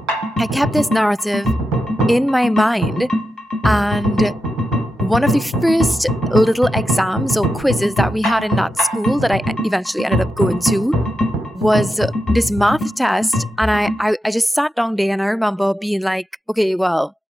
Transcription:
0.09 taiko rim, high woodblock
0.23 taiko high, high woodblock
0.36 taiko low-mid, taiko mid, taiko high, high woodblock
0.49 taiko low-mid, taiko mid
0.63 taiko low-mid, taiko mid, high woodblock
0.76 taiko low-mid, taiko mid, taiko high, high woodblock
0.91 taiko high, high woodblock
1.19 high woodblock
1.33 taiko high, high woodblock
1.45 taiko, taiko low-mid, taiko mid, taiko high, high woodblock
1.59 taiko low-mid, taiko mid
1.72 taiko low-mid, taiko mid, taiko high, high woodblock
1.87 taiko high, high woodblock
1.99 taiko low-mid, taiko mid, taiko high, high woodblock
2.28 high woodblock
2.42 taiko high, high woodblock
2.56 taiko high, high woodblock
2.82 taiko low-mid, taiko mid, high woodblock
2.96 taiko high, high woodblock
3.10 taiko high, high woodblock
3.38 high woodblock
3.50 taiko high, high woodblock
3.64 taiko, taiko low-mid, taiko mid, taiko high, high woodblock
3.91 taiko low-mid, taiko mid, taiko high, high woodblock
4.04 taiko low-mid, taiko mid, taiko high, high woodblock
4.18 taiko low-mid, taiko mid, taiko high, high woodblock
4.44 taiko low-mid, taiko mid, high woodblock
4.58 taiko low-mid, taiko mid, taiko high, high woodblock
4.72 taiko low-mid, taiko mid, taiko high, high woodblock
5.00 taiko low-mid, taiko mid, high woodblock
5.13 taiko low-mid, taiko mid, taiko high, high woodblock
5.26 taiko low-mid, taiko mid, taiko high, high woodblock
5.53 taiko low-mid, taiko mid, high woodblock
5.67 taiko high, high woodblock
5.80 taiko, taiko low-mid, taiko mid, taiko high, high woodblock
6.08 taiko low-mid, taiko mid, taiko high, high woodblock
6.22 taiko low-mid, taiko mid, taiko high, high woodblock
6.34 taiko low-mid, taiko mid, taiko high, high woodblock
6.62 taiko low-mid, taiko mid, high woodblock
6.76 taiko low-mid, taiko mid, taiko high, high woodblock
6.90 taiko low-mid, taiko mid, taiko high, high woodblock
7.16 taiko low-mid, taiko mid, high woodblock
7.30 taiko low-mid, taiko mid, taiko high, high woodblock
7.43 taiko low-mid, taiko mid, taiko high, high woodblock
7.70 taiko low-mid, taiko mid, high woodblock
7.83 taiko high, high woodblock
7.96 taiko, taiko low-mid, taiko mid, taiko high, high woodblock
8.23 taiko rim, taiko high, high woodblock
8.36 taiko high, high woodblock
8.50 taiko low-mid, taiko mid, taiko high, high woodblock
8.77 taiko rim, high woodblock
8.91 taiko high, high woodblock
9.04 taiko low-mid, taiko mid, taiko high, high woodblock
9.19 taiko low-mid, taiko mid
9.30 taiko low-mid, taiko mid, high woodblock
9.44 taiko low-mid, taiko mid, taiko high, high woodblock
9.57 taiko high, high woodblock
9.85 high woodblock
9.99 taiko high, high woodblock
10.12 taiko, taiko low-mid, taiko mid, taiko high, high woodblock
10.38 taiko low-mid, taiko mid, taiko high, high woodblock
10.52 taiko high, high woodblock
10.66 taiko low-mid, taiko mid, taiko high, high woodblock
10.93 taiko, taiko low-mid, taiko mid, high woodblock
11.05 taiko high, high woodblock
11.19 taiko low-mid, taiko mid, taiko high, high woodblock
11.34 taiko low-mid, taiko mid
11.45 high woodblock
11.61 taiko low-mid, taiko mid, taiko high
11.73 taiko low-mid, taiko mid, taiko high, high woodblock
12.00 taiko low-mid, taiko mid, high woodblock
12.13 taiko high, high woodblock
12.27 taiko, taiko low-mid, taiko high, high woodblock
12.44 taiko low-mid
12.57 taiko low-mid
12.69 taiko low-mid, taiko high
12.81 taiko high, high woodblock
13.07 high woodblock
13.21 taiko high
13.33 taiko low-mid, taiko high, high woodblock
13.61 taiko
13.73 taiko high, high woodblock
13.87 taiko high, high woodblock

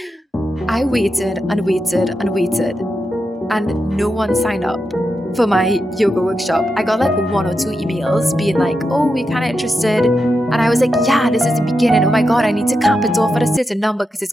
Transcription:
0.34 D#2
0.61 F#3
0.91 A#2
1.18 F#3
1.43 F3
1.69 F#3
1.95 A#2
2.23 F#3
2.52 A#2
2.80 F#3
3.11 A#4
3.41 F#3
3.66 D#2
3.99 F#3
4.28 A#2 B4
4.64 F#3
4.93 F3 A#4
5.25 F#3
5.52 A#2 F#5
5.80 F#3
6.07 A#2
6.32 F#3
6.55 F#4 F5
6.81 F#3
7.01 F#2
7.05 D#5
7.33 E3
7.58 C#3
7.83 E3
8.06 D#3 C#5
8.32 E3
8.55 C#3 A#4
8.80 E3
9.04 C#3
9.28 E3
9.53 F#4
9.78 E3
9.98 B2 B4
10.24 B3
10.48 D#3
10.70 B3
10.93 A#3 D#5
11.19 B3
11.41 D#3 F5
11.66 B3
11.89 D#3 F#5
12.15 B3
12.38 D#4
12.61 B3
12.84 G#2 G#5
13.08 F3
13.31 D#3

